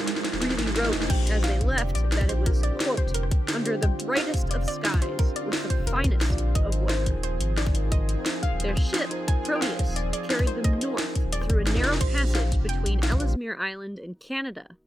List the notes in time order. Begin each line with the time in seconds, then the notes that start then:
Already playing: F3 C4 D#4 G#4 C5 F5, riser
0.00 F4 A#4 C5
0.07 snare, closed hi-hat
0.16 snare
0.25 snare, closed hi-hat
0.33 D#1, snare
0.42 snare, closed hi-hat
0.50 snare
0.59 G#1, snare, closed hi-hat
0.67 snare
0.76 snare, closed hi-hat
0.83 D#4 F4 A#4 D#5, snare
0.93 F1, snare, closed hi-hat
1.02 snare
1.08 A#1 D3 C4 D4 F4 G4 C5 G5, kick, closed hi-hat, crash
1.27 closed hi-hat
1.32 D4 F4
1.37 G4 C5
1.44 F5, snare, closed hi-hat
1.61 kick, closed hi-hat
1.70 F1
1.78 D5, closed hi-hat
1.95 A#1 D5, closed hi-hat
2.12 snare, closed hi-hat
2.21 kick, cross-stick
2.27 D4 F4 G4 C5, closed hi-hat
2.44 D4 F4 G4 A#4, kick, closed hi-hat
2.63 D5, closed hi-hat
2.69 D4 F4
2.73 G4 C5
2.80 snare, closed hi-hat
2.97 C5, kick, closed hi-hat
3.06 F1
3.14 A#4, closed hi-hat
3.23 cross-stick
3.31 kick, closed hi-hat
3.48 snare, closed hi-hat
3.64 D4 F4 G4 C5, closed hi-hat
3.81 D4 F4 G4 C5 G5, kick, closed hi-hat
4.00 closed hi-hat
4.05 D4 F4
4.10 G4 C5
4.17 F5, snare, closed hi-hat
4.34 kick, closed hi-hat
4.43 F1
4.51 D5, closed hi-hat
4.68 D5, closed hi-hat
4.85 snare, closed hi-hat
4.94 kick, cross-stick
5.00 D4 F4 G4 C5, closed hi-hat
5.17 D4 F4 G4 A#4 C5, kick, closed hi-hat
5.36 D5, closed hi-hat
5.42 D4 F4
5.46 G4 C5
5.53 snare, closed hi-hat
5.70 C5, kick, closed hi-hat
5.79 F1
5.87 F1 A#4, closed hi-hat
5.96 cross-stick
6.04 A#1, kick, closed hi-hat
6.21 snare, closed hi-hat
6.28 D4 F4 G4 D5, kick
6.38 closed hi-hat
6.54 G#1 F3 D#4 F4 G#4 A#4 C5 D#5, kick, closed hi-hat
6.72 closed hi-hat
6.78 D#4 F4
6.82 A#4 C5
6.89 C5, snare, closed hi-hat
7.06 kick, closed hi-hat
7.15 D#1
7.23 C5, closed hi-hat
7.41 G#1, closed hi-hat
7.57 D5, snare, closed hi-hat
7.67 kick, cross-stick
7.73 D#4 F4 A#4 C5, closed hi-hat
7.90 D#4 F4 A#4 C5 D#5, kick, closed hi-hat
8.09 closed hi-hat
8.14 D#4 F4
8.18 A#4 C5
8.26 snare, closed hi-hat
8.43 F5, kick, closed hi-hat
8.52 D#1
8.60 closed hi-hat
8.69 cross-stick
8.77 kick, closed hi-hat
8.94 snare, closed hi-hat
9.09 D#4 F4 A#4 C5, closed hi-hat
9.26 D#4 F4 A#4 C5 G#5, kick, closed hi-hat
9.45 closed hi-hat
9.51 D#4 F4
9.55 A#4 C5 G5
9.62 F5, snare, closed hi-hat
9.79 kick, closed hi-hat
9.88 D#1
9.96 D5, closed hi-hat
10.13 D5, closed hi-hat
10.30 snare, closed hi-hat
10.39 kick, cross-stick
10.46 D#4 F4 A#4 C5, closed hi-hat
10.63 D#4 F4 A#4 C5 D#5, kick, closed hi-hat
10.73 cross-stick
10.81 closed hi-hat
10.87 D#4 F4
10.91 A#4 C5
10.98 snare, closed hi-hat
11.15 kick, closed hi-hat
11.24 D#1
11.32 D5, closed hi-hat
11.41 cross-stick
11.50 G#1, kick, closed hi-hat
11.67 snare, closed hi-hat
11.74 D#4 F4 A#4 D#5, kick, snare
11.84 F1, snare, closed hi-hat
11.93 snare
11.99 A#1 D3 C4 D4 F4 G4 C5, kick, closed hi-hat, crash
12.18 closed hi-hat
12.23 D4 F4
12.28 G4 C5
12.35 F5, snare, closed hi-hat
12.52 kick, closed hi-hat
12.61 F1
12.69 G5, closed hi-hat
12.86 A#1, closed hi-hat
13.03 F5, snare, closed hi-hat
13.12 kick, cross-stick
13.18 D4 F4 G4 C5, closed hi-hat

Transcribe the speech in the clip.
Greely wrote as they left that it was, quote, under the brightest of skies with the finest of weather. Their ship Proteus carried them north through a narrow passage between Ellesmere Island in Canada